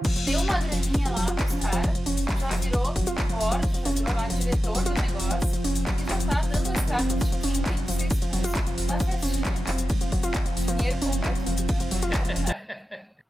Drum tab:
CC |x---------------|----------------|----------------|----------------|
RD |x---x---x---x---|x---x---x---x---|x---x---x---x---|x---x---x---x---|
HH |xxoxxxoxxxoxxxox|xxooxxoxxxoxxxox|xxoxxxoxxxoxxxox|xxooxxoxxxoxxxox|
SH |xx-xxx-xxx-xxx-x|xx-xxx-xxx-xxx-x|xx-xxx-xxx-xxx-x|xx-xxx-xxx-xxx-x|
CP |----x-------x---|----x-x-----x---|----x-------x---|----x-x-----x---|
BD |o---o---o---o---|o---o---o-o-o---|o---o---o---o---|o---o---o-o-o---|

CC |----------------|----------------|----------------|
RD |x---x---x---x---|x---x---x---x---|x---x---x---x---|
HH |xxoxxxoxxxoxxxox|xxooxxoxxxoxxxox|xxoxxxoxxxoxxxox|
SH |xx-xxx-xxx-xxx-x|xx-xxx-xxx-xxx-x|xx-xxx-xxx-xxx-x|
CP |----x-------x---|----x-x-----x---|----x-------x---|
BD |o---o---o---o---|o---o---o-o-o---|o---o---o---o---|